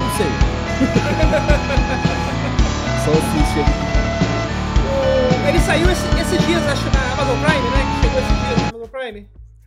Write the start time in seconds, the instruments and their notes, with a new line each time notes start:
Already playing: overdriven electric guitar C#3 G#3 C#4, string section G#3 C#4 B4 E5, lead electric guitar B5, glockenspiel E6
0.14 picked electric bass D1, overdriven electric guitar C#3 G#3 C#4, lead electric guitar G#5, glockenspiel G#6, open hi-hat
0.40 picked electric bass D1, overdriven electric guitar E2 B2 E3, string section E4, kick, open hi-hat
0.68 picked electric bass D1, lead electric guitar E5, glockenspiel G#6, open hi-hat
0.94 picked electric bass A1, overdriven electric guitar E2 B2 E3, lead electric guitar G#5, snare, open hi-hat
1.21 picked electric bass A1, overdriven electric guitar E2 B2 E3, lead electric guitar G#5, glockenspiel E6, kick, open hi-hat
1.37 snare
1.49 picked electric bass D1, overdriven electric guitar E2 B2 E3, lead electric guitar G#5, kick, open hi-hat
1.57 lead electric guitar G#5
1.64 lead electric guitar G#5
1.72 lead electric guitar G#5
1.77 picked electric bass D1, lead electric guitar G#5, glockenspiel G#6, kick, open hi-hat
1.88 lead electric guitar G#5
1.95 lead electric guitar G#5
2.03 picked electric bass D1, overdriven electric guitar E2 B2 E3, lead electric guitar G#5, snare, open hi-hat
2.11 lead electric guitar G#5
2.19 lead electric guitar G#5
2.30 picked electric bass A1, overdriven electric guitar E2 B2 E3, glockenspiel B6, open hi-hat
2.58 picked electric bass D1, overdriven electric guitar D2 A2 D3, string section F#3 D4 A4, kick, crash
2.86 picked electric bass B1, lead electric guitar E5, glockenspiel F#6, open hi-hat
3.13 picked electric bass D1, overdriven electric guitar D2 A2 D3, lead electric guitar G#5, snare, open hi-hat
3.27 snare
3.37 picked electric bass D1, overdriven electric guitar D2, lead electric guitar F#5, glockenspiel D6, kick, open hi-hat
3.41 overdriven electric guitar A2 D3
3.66 picked electric bass D1, overdriven electric guitar D2 A2 D3, lead electric guitar E5, kick, open hi-hat
3.73 lead electric guitar E5
3.81 lead electric guitar E5
3.89 lead electric guitar E5
3.94 picked electric bass D1, lead electric guitar E5, glockenspiel F#6, kick, open hi-hat
4.05 lead electric guitar E5
4.14 lead electric guitar E5
4.20 picked electric bass A1, overdriven electric guitar D2 A2 D3, lead electric guitar E5, snare, open hi-hat
4.28 lead electric guitar E5
4.35 lead electric guitar E5
4.48 picked electric bass D1, overdriven electric guitar D2 A2 D3, glockenspiel A6, open hi-hat
4.76 picked electric bass D1, overdriven electric guitar D2 A2 D3, kick, open hi-hat
5.03 picked electric bass D1, lead electric guitar D5, glockenspiel F#6, open hi-hat
5.30 picked electric bass A1, overdriven electric guitar D2 A2 D3, lead electric guitar F#5, snare, open hi-hat
5.45 snare
5.57 picked electric bass A1, overdriven electric guitar D2 A2 D3, lead electric guitar E5, glockenspiel D6, kick, open hi-hat
5.72 snare
5.84 picked electric bass D1, overdriven electric guitar D2 A2 D3, lead electric guitar D5, kick, open hi-hat
5.94 lead electric guitar D5
6.02 lead electric guitar D5
6.10 picked electric bass D1, lead electric guitar D5, glockenspiel F#6, kick, open hi-hat
6.18 lead electric guitar D5
6.25 lead electric guitar D5
6.33 lead electric guitar D5
6.38 picked electric bass D1, overdriven electric guitar D2 A2 D3, lead electric guitar D5, snare, open hi-hat
6.49 lead electric guitar D5
6.56 lead electric guitar D5
6.66 picked electric bass A1, overdriven electric guitar D2 A2 D3, glockenspiel A6, open hi-hat
6.93 picked electric bass D1, overdriven electric guitar C#3 G#3 C#4, string section G#3 C#4 B4 E5, kick, crash
7.20 picked electric bass B1, lead electric guitar G#5, glockenspiel E6, open hi-hat
7.47 picked electric bass D1, overdriven electric guitar C#3 G#3 C#4, lead electric guitar B5, snare, open hi-hat
7.62 snare
7.75 picked electric bass D1, overdriven electric guitar C#3 G#3 C#4, lead electric guitar A5, glockenspiel C#6, kick, open hi-hat
7.90 snare
8.02 picked electric bass D1, overdriven electric guitar C#3 G#3 C#4, lead electric guitar G#5, kick, open hi-hat
8.13 lead electric guitar G#5
8.19 lead electric guitar G#5
8.27 picked electric bass D1, lead electric guitar G#5, glockenspiel E6, kick, open hi-hat
8.36 lead electric guitar G#5
8.43 lead electric guitar G#5
8.51 lead electric guitar G#5
8.56 picked electric bass A1, overdriven electric guitar C#3 G#3 C#4, lead electric guitar G#5, snare, open hi-hat
8.66 lead electric guitar G#5